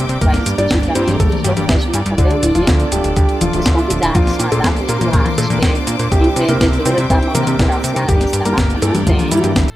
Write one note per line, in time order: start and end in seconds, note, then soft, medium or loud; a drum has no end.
0.00 0.19 G3 medium
0.00 0.12 A#3 medium
0.00 0.19 C4 medium
0.00 0.19 D4 medium
0.00 0.19 G4 medium
0.00 0.12 A#4 loud
0.00 0.19 C5 medium
0.00 0.19 E5 medium
0.00 2.14 G5 medium
0.00 2.14 D6 medium
0.09 0.18 C3 loud
0.09 closed hi-hat medium
0.09 cabasa soft
0.21 0.39 G1 loud
0.21 0.92 G3 medium
0.21 0.48 A#3 medium
0.21 0.92 A#3 medium
0.21 0.92 D4 medium
0.21 0.92 G4 loud
0.21 0.48 A#4 loud
0.21 2.16 A#4 medium
0.21 4.11 D5 medium
0.21 kick loud
0.21 closed hi-hat medium
0.21 cabasa soft
0.34 snare soft
0.34 closed hi-hat soft
0.34 cabasa soft
0.46 0.55 G2 medium
0.46 closed hi-hat medium
0.46 cabasa medium
0.58 0.67 G2 medium
0.58 0.85 D4 medium
0.58 0.85 D5 loud
0.58 closed hi-hat medium
0.58 cabasa soft
0.71 0.88 G1 medium
0.71 kick loud
0.71 snare loud
0.71 closed hi-hat medium
0.71 cabasa soft
0.83 closed hi-hat soft
0.83 cabasa soft
0.95 1.04 G2 loud
0.95 1.54 A#3 medium
0.95 1.13 C4 medium
0.95 1.54 D4 medium
0.95 1.13 C5 medium
0.95 closed hi-hat medium
0.95 cabasa medium
1.08 1.16 G2 loud
1.08 closed hi-hat medium
1.08 high tom medium
1.08 cabasa soft
1.20 1.28 G1 medium
1.20 1.38 A3 medium
1.20 1.38 A4 medium
1.20 kick loud
1.20 closed hi-hat medium
1.20 cabasa soft
1.32 closed hi-hat soft
1.32 high tom medium
1.44 1.53 G2 loud
1.44 2.08 G3 medium
1.44 2.08 G4 loud
1.44 closed hi-hat medium
1.44 cabasa medium
1.57 1.65 G2 loud
1.57 1.80 G3 medium
1.57 1.80 A#3 medium
1.57 1.80 D4 medium
1.57 1.80 G4 loud
1.57 closed hi-hat medium
1.57 high tom medium
1.57 cabasa soft
1.69 1.78 G1 loud
1.69 kick loud
1.69 snare loud
1.69 closed hi-hat medium
1.69 cabasa soft
1.81 cabasa soft
1.94 2.02 G2 medium
1.94 closed hi-hat medium
1.94 cabasa medium
2.06 2.15 G2 medium
2.06 closed hi-hat medium
2.06 cabasa soft
2.18 2.35 D2 loud
2.18 2.45 D3 medium
2.18 2.89 D4 medium
2.18 2.45 D4 loud
2.18 2.89 F4 medium
2.18 6.08 F4 medium
2.18 2.89 A4 medium
2.18 4.13 A4 medium
2.18 2.89 D5 loud
2.18 9.70 D6 medium
2.18 kick loud
2.18 closed hi-hat medium
2.18 cabasa soft
2.31 closed hi-hat soft
2.43 2.52 D1 medium
2.43 closed hi-hat medium
2.43 cabasa medium
2.55 2.64 D1 medium
2.55 2.82 F3 medium
2.55 2.82 F4 medium
2.55 closed hi-hat medium
2.55 cabasa soft
2.67 2.85 D2 medium
2.67 kick loud
2.67 snare loud
2.67 closed hi-hat medium
2.67 cabasa soft
2.80 closed hi-hat soft
2.80 cabasa soft
2.92 3.01 D1 loud
2.92 3.10 G3 medium
2.92 3.51 D4 medium
2.92 3.51 F4 medium
2.92 3.10 G4 medium
2.92 3.51 A4 medium
2.92 3.51 D5 medium
2.92 closed hi-hat medium
2.92 cabasa medium
3.04 3.13 D1 loud
3.04 closed hi-hat medium
3.04 cabasa soft
3.16 3.25 D2 loud
3.16 3.34 G3 medium
3.16 3.34 G4 medium
3.16 kick loud
3.16 closed hi-hat medium
3.16 cabasa soft
3.29 closed hi-hat soft
3.41 3.50 D1 medium
3.41 4.05 F3 medium
3.41 4.05 F4 loud
3.41 closed hi-hat medium
3.41 high tom medium
3.41 cabasa medium
3.53 3.62 D1 medium
3.53 3.63 D4 loud
3.53 3.63 F4 medium
3.53 3.63 A4 medium
3.53 3.63 E5 loud
3.53 closed hi-hat medium
3.53 cabasa soft
3.66 3.74 D2 loud
3.66 4.12 D4 medium
3.66 4.12 F4 medium
3.66 4.12 A4 medium
3.66 4.12 E5 loud
3.66 kick loud
3.66 snare loud
3.66 closed hi-hat medium
3.66 cabasa soft
3.78 cabasa soft
3.90 3.99 D1 medium
3.90 closed hi-hat medium
3.90 cabasa medium
4.03 4.11 D1 loud
4.03 closed hi-hat medium
4.03 cabasa soft
4.15 4.32 A#1 loud
4.15 4.42 F3 medium
4.15 4.86 D4 medium
4.15 4.86 F4 medium
4.15 4.42 F4 loud
4.15 4.86 A#4 medium
4.15 4.86 C5 loud
4.15 8.04 C5 medium
4.15 6.10 C6 medium
4.15 kick loud
4.15 closed hi-hat medium
4.15 cabasa soft
4.27 snare soft
4.27 closed hi-hat soft
4.27 cabasa soft
4.40 4.48 A#2 medium
4.40 closed hi-hat medium
4.40 cabasa medium
4.52 4.61 A#2 medium
4.52 4.78 A3 medium
4.52 4.78 A4 medium
4.52 closed hi-hat soft
4.52 cabasa soft
4.64 4.81 A#1 medium
4.64 kick loud
4.64 snare loud
4.64 closed hi-hat medium
4.64 cabasa soft
4.76 closed hi-hat soft
4.76 cabasa soft
4.89 4.97 A#2 loud
4.89 5.06 A#3 medium
4.89 5.48 D4 medium
4.89 5.48 F4 medium
4.89 5.48 A#4 medium
4.89 5.06 A#4 medium
4.89 5.48 C5 medium
4.89 closed hi-hat medium
4.89 cabasa medium
5.01 5.10 A#2 loud
5.01 closed hi-hat medium
5.01 high tom medium
5.01 cabasa soft
5.13 5.22 A#1 loud
5.13 5.31 A#3 medium
5.13 5.31 A#4 medium
5.13 kick loud
5.13 closed hi-hat medium
5.13 cabasa soft
5.26 closed hi-hat soft
5.26 high tom medium
5.38 5.47 A#2 loud
5.38 6.02 A3 medium
5.38 6.02 A4 medium
5.38 closed hi-hat medium
5.38 cabasa medium
5.50 5.59 A#2 loud
5.50 5.60 D4 loud
5.50 5.60 F4 medium
5.50 5.60 A#4 medium
5.50 5.60 D5 loud
5.50 closed hi-hat medium
5.50 high tom medium
5.50 cabasa soft
5.62 5.71 A#1 loud
5.62 6.09 D4 medium
5.62 6.09 F4 medium
5.62 6.09 C5 medium
5.62 6.09 D5 medium
5.62 kick loud
5.62 snare loud
5.62 closed hi-hat medium
5.62 cabasa soft
5.75 cabasa soft
5.87 5.96 A#2 medium
5.87 closed hi-hat medium
5.87 cabasa medium
5.99 6.08 A#2 loud
5.99 closed hi-hat medium
5.99 cabasa soft
6.12 6.29 C2 loud
6.12 6.38 G3 medium
6.12 6.83 G3 medium
6.12 6.83 C4 medium
6.12 6.83 D4 medium
6.12 6.83 E4 loud
6.12 6.38 G4 loud
6.12 8.06 E5 medium
6.12 8.06 G5 medium
6.12 kick loud
6.12 closed hi-hat medium
6.12 cabasa soft
6.24 closed hi-hat soft
6.36 6.45 C3 medium
6.36 closed hi-hat medium
6.36 cabasa medium
6.49 6.57 C3 medium
6.49 6.75 A#3 medium
6.49 6.75 A#4 loud
6.49 closed hi-hat medium
6.49 cabasa soft
6.61 6.78 C2 medium
6.61 kick loud
6.61 snare loud
6.61 closed hi-hat medium
6.61 cabasa soft
6.73 closed hi-hat soft
6.73 cabasa soft
6.85 6.94 C3 loud
6.85 7.44 G3 medium
6.85 7.44 C4 medium
6.85 7.03 C4 medium
6.85 7.45 D4 medium
6.85 7.45 E4 medium
6.85 7.03 C5 medium
6.85 closed hi-hat medium
6.85 cabasa medium
6.98 7.06 C3 loud
6.98 closed hi-hat soft
6.98 cabasa soft
7.10 7.19 C2 loud
7.10 7.28 C4 medium
7.10 7.28 C5 medium
7.10 kick loud
7.10 closed hi-hat medium
7.10 cabasa soft
7.23 closed hi-hat soft
7.35 7.43 C3 medium
7.35 7.99 A#3 medium
7.35 7.99 A#4 loud
7.35 closed hi-hat medium
7.35 high tom medium
7.35 cabasa medium
7.47 7.56 C3 medium
7.47 7.56 G3 loud
7.47 7.56 C4 medium
7.47 7.56 D4 medium
7.47 7.56 G4 loud
7.47 closed hi-hat medium
7.47 cabasa soft
7.59 7.68 C2 loud
7.59 8.05 G3 medium
7.59 8.05 C4 medium
7.59 8.05 D4 medium
7.59 8.05 G4 medium
7.59 kick loud
7.59 snare loud
7.59 closed hi-hat medium
7.59 cabasa soft
7.72 cabasa soft
7.84 7.92 C3 medium
7.84 closed hi-hat medium
7.84 cabasa medium
7.96 8.05 C3 loud
7.96 closed hi-hat medium
7.96 cabasa soft
8.08 8.26 G1 loud
8.08 8.79 G3 medium
8.08 8.35 G3 medium
8.08 8.79 A#3 medium
8.08 8.79 D4 medium
8.08 8.79 G4 medium
8.08 8.35 G4 loud
8.08 9.70 A#4 medium
8.08 9.70 D5 medium
8.08 9.70 G5 medium
8.08 kick loud
8.08 closed hi-hat medium
8.08 cabasa soft
8.21 snare soft
8.21 closed hi-hat soft
8.21 cabasa soft
8.33 8.42 G2 medium
8.33 closed hi-hat medium
8.33 cabasa medium
8.45 8.54 G2 medium
8.45 8.72 A#3 medium
8.45 8.72 A#4 loud
8.45 closed hi-hat medium
8.45 cabasa soft
8.58 8.75 G1 medium
8.58 kick loud
8.58 snare loud
8.58 closed hi-hat medium
8.58 cabasa soft
8.70 closed hi-hat soft
8.70 cabasa soft
8.82 8.91 G2 loud
8.82 9.41 G3 medium
8.82 9.00 A3 medium
8.82 9.41 A#3 medium
8.82 9.41 D4 medium
8.82 9.41 G4 medium
8.82 9.00 A4 medium
8.82 closed hi-hat medium
8.82 cabasa medium
8.94 9.03 G2 loud
8.94 closed hi-hat medium
8.94 high tom medium
8.94 cabasa soft
9.07 9.15 G1 medium
9.07 9.24 F3 medium
9.07 9.24 F4 medium
9.07 kick loud
9.07 closed hi-hat medium
9.07 cabasa soft
9.19 closed hi-hat soft
9.19 high tom medium
9.19 cabasa soft
9.31 9.40 G2 loud
9.31 9.70 E3 medium
9.31 9.70 E4 loud
9.31 closed hi-hat medium
9.31 cabasa medium
9.44 9.52 G2 loud
9.44 9.67 G3 loud
9.44 9.67 A#3 medium
9.44 9.67 D4 medium
9.44 9.67 G4 loud
9.44 closed hi-hat medium
9.44 high tom medium
9.44 cabasa soft
9.56 9.65 G1 medium
9.56 kick loud
9.56 snare loud
9.56 closed hi-hat medium
9.56 cabasa soft